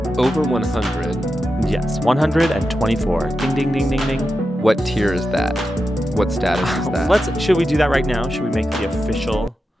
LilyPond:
<<
  \new Staff \with { instrumentName = "Soft synth lead" } { \time 4/4 \key b \minor \tempo 4 = 152 fis''2. e''8 fis''8 | e''2.~ e''8 d''8 | fis''2 e''8 d''8 r4 | d''2.~ d''8 cis''8 |
fis''2. e''8 fis''8 | e''2.~ e''8 d''8 | }
  \new Staff \with { instrumentName = "Grand piano" } { \time 4/4 \key b \minor <fis fis'>4. <b b'>4 <a a'>8 <b b'>8 <d' d''>8 | <fis fis'>4. <a a'>8 <b b'>8 <a a'>8 <b b'>8 <a a'>8 | <fis fis'>4. <b b'>4 <a a'>8 <b b'>8 <d' d''>8 | <fis fis'>4. <a a'>8 <b b'>8 <a a'>8 <b b'>8 <a a'>8 |
<fis fis'>4. <b b'>4 <a a'>8 <b b'>8 <d' d''>8 | <fis fis'>4. <a a'>8 <b b'>8 <a a'>8 <b b'>8 <a a'>8 | }
  \new Staff \with { instrumentName = "Synth keys" } { \clef bass \time 4/4 \key b \minor <b, d fis b>8 fis8 b8 d'8 b,8 fis8 d8 b8 | d8 a8 d'8 d''8 d8 a8 fis8 d'8 | d8 a8 d'8 d''8 d8 a8 fis8 d'8 | b,8 fis8 b8 d'8 b,8 fis8 d8 b8 |
b,8 fis8 b8 d'8 b,8 fis8 d8 b8 | d8 a8 d'8 d''8 d8 a8 fis8 d'8 | }
  \new Staff \with { instrumentName = "808-style bass" } { \clef bass \time 4/4 \key b \minor b,,4. b,,16 b,,4 a,,16. b,,16. b,,8 | d,,8. fis,,16 r8 d,4 a,,4 d,,8~ | d,,4. a,,16 d,,4~ d,,16 r4 | b,,4. b,,8. cis,16 b,,4 b,,8~ |
b,,4. b,,16 b,,4 a,,16. b,,16. b,,8 | d,,8. fis,,16 r8 d,4 a,,4 d,,8 | }
  \new DrumStaff \with { instrumentName = "Drums" } \drummode { \time 4/4 hh16 hh16 <hc hh>16 hh16 hh8 hho16 hh16 <hc hh>16 hh16 hh16 hh16 hh32 hh32 hh32 hh32 hh8 | hh16 hh16 hh16 hh16 hh8 hh16 hh16 <hc hh>16 hh16 hh16 hh16 hh32 hh32 hh32 hh32 hh8 | hh16 hh16 <hc hh>16 hh16 hh8 hho16 hh16 <hc hh>16 hh16 hh16 hh16 r4 | <cymc hh>16 hh16 hh16 hh16 hh8 hh16 hh16 <hc hh>16 hh16 hh16 hh16 hh32 hh32 hh32 hh32 hh8 |
hh16 hh16 <hc hh>16 hh16 hh8 hho16 hh16 <hc hh>16 hh16 hh16 hh16 hh32 hh32 hh32 hh32 hh8 | hh16 hh16 hh16 hh16 hh8 hh16 hh16 <hc hh>16 hh16 hh16 hh16 hh32 hh32 hh32 hh32 hh8 | }
>>